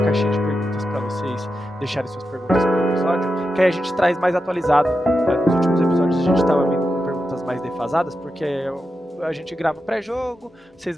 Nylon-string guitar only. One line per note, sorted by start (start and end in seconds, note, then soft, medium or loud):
5.06 5.26 B3 medium
5.06 5.26 D#4 medium
5.27 5.67 D#4 medium
5.27 5.67 F#4 medium
5.69 5.90 E4 medium
5.69 5.89 G4 medium
5.90 6.11 F4 medium
5.90 6.10 A4 medium
6.12 6.52 A4 medium
6.12 6.52 C5 medium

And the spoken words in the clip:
caixinha de perguntas para vocês deixarem suas perguntas pro episódio, que aí a gente traz mais atualizado. Ah, nos últimos episódios a gente estava vindo com perguntas mais defasadas, porque a gente grava pré-jogo, vocês